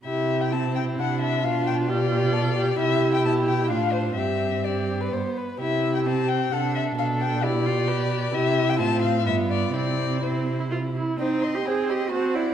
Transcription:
X:1
M:3/4
L:1/16
Q:1/4=130
K:C
V:1 name="Violin"
e3 g a2 g2 ^f2 e2 | f2 g2 d8 | e3 g a2 g2 f2 c2 | e4 d4 z4 |
e3 g a2 g2 ^f2 e2 | f2 g2 d8 | e3 g a2 f2 e2 d2 | d4 c4 z4 |
[K:Cm] g2 c'2 g2 c'2 =a2 ^f2 |]
V:2 name="Violin"
G4 E8 | F4 G2 G2 A2 G2 | G8 F4 | G4 G3 B c2 B2 |
G8 A4 | A4 G4 B4 | G4 F4 F4 | E4 E6 z2 |
[K:Cm] c2 e2 c2 e2 c2 d2 |]
V:3 name="Viola"
E4 C4 D4 | D4 F8 | E8 D4 | C8 B,2 z2 |
E4 C4 D4 | D4 E2 F2 G4 | E4 C4 B,4 | C4 C3 E F2 E2 |
[K:Cm] C4 C4 C4 |]
V:4 name="Cello" clef=bass
C,8 C,4 | B,,12 | C,4 B,,4 A,,4 | G,,8 G,,2 z2 |
C,8 C,4 | B,,12 | C,4 A,,4 G,,4 | C,8- C,2 z2 |
[K:Cm] E3 G A2 G2 ^F2 =E2 |]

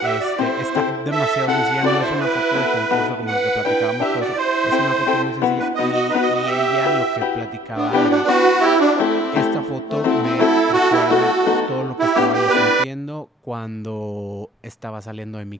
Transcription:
X:1
M:3/4
L:1/8
Q:1/4=168
K:Em
V:1 name="Accordion"
e d c3 z | e2 f2 d c | B4- B z | f2 g2 e d |
c4- c z | z B ^d d (3B d d | e4 z2 | z B, D D F2 |
E D C3 z | z A, C C E2 | F E F3 z | z E G G B2 |]
V:2 name="Violin"
G F E3 z | A2 A2 F E | E4- E z | B2 B2 G F |
E4- E z | z D F F (3^D F F | G4 z2 | z D G F B2 |
G F E3 z | z C E E A2 | A G A3 z | z G B B d2 |]
V:3 name="Five-string banjo"
z2 [CEGA] z [CEGA] z | z2 [CEFA] z [CEFA] z | z2 [B,EFA] z [B,^DFA] z | z2 [DEGB] z [DEGB] z |
z2 [CEGA] z [CEGA] z | [B,EFB]2 [B,^DFB] z [B,DFB] z | z2 [EFGB] z [EFGB] z | z2 [B,DEGB] z [B,DEGB] z |
z2 [A,CEGA] z [A,CEGA] z | z2 [A,CEFA] z [A,CEFA] z | z2 [A,B,EFA] z [A,B,^DFA] z | z2 [B,DEGB] z [B,DEGB] z |]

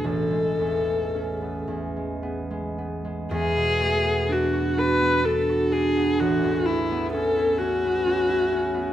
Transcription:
X:1
M:6/8
L:1/16
Q:3/8=42
K:A
V:1 name="Viola"
A6 z6 | G4 F2 B2 A2 G2 | F2 E2 A2 F6 |]
V:2 name="Harp"
[A,,,A,B,E] G, E,, G, C B, E,, G, B, G, B, G, | E,, B,, A, B, D F D B, D F D B, | A,,, E,, A, B, C E C B, C E C B, |]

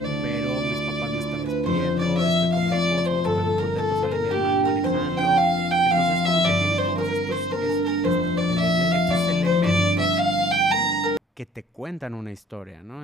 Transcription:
X:1
M:3/4
L:1/16
Q:"Swing" 1/4=113
K:Ddor
V:1 name="Fiddle"
d8- d2 B2 | [K:F] c2 d2 e2 f2 d3/2 d/2 c2 | A2 B2 A3/2 c/2 B2 G2 B2 | c2 g2 f2 g2 f2 e2 |
d2 c2 B2 c2 B2 B2 | c2 d2 e2 f2 d2 c2 | d2 e2 f2 g2 b2 B2 |]
V:2 name="Mandolin"
z8 z2 B2 | [K:F] c2 d2 e2 f3/2 e/2 d2 c2 | A2 B2 A2 B2 G2 B2 | c2 g2 f2 g2 f2 e2 |
d2 c2 B2 c2 (3B2 B2 B2 | c2 d2 e2 f2 d2 c2 | d2 e2 f2 g2 b2 B2 |]
V:3 name="Vibraphone"
d8- d3/2 c/2 B2 | [K:F] c4 e2 f2 d2 c2 | A2 B2 A2 B2 G2 B2 | c2 g/2 g/2 g f2 g2 f2 e2 |
d2 c2 B2 c2 B2 B2 | c2 d2 e4 d2 c2 | d2 e2 f2 g2 b/2 b/2 b B2 |]
V:4 name="Harp"
D,4 [DEF]4 [DEF]4 | [K:F] [F,,,F,,]8 [A,CF]4 | [G,,,G,,]8 [G,B,D]4 | [F,,,F,,]8 [F,A,C]4 |
[G,,,G,,]8 [G,B,D]4 | [F,,,F,,]8 [F,A,C]4 | [G,,,G,,]8 [G,B,D]4 |]
V:5 name="Harmonium" clef=bass
D,,12 | [K:F] z12 | z12 | z12 |
z12 | z12 | z12 |]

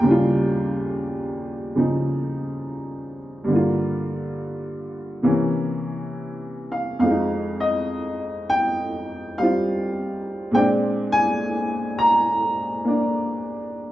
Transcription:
X:1
M:4/4
L:1/8
Q:"Swing" 1/4=69
K:Ebmix
V:1 name="Upright piano"
g6- g z | z6 z f | f e2 g2 f3 | g a2 b4- b |]
V:2 name="Upright piano" clef=bass
[E,,D,G,F]4 [D,F,E]4 | [G,,=D,B,F]4 [C,=E,B,_D]4 | [F,,F,A,E]4- [F,,F,A,E] [G,CF]3 | [B,,A,C=D]4- [B,,A,CD] [B,D]3 |]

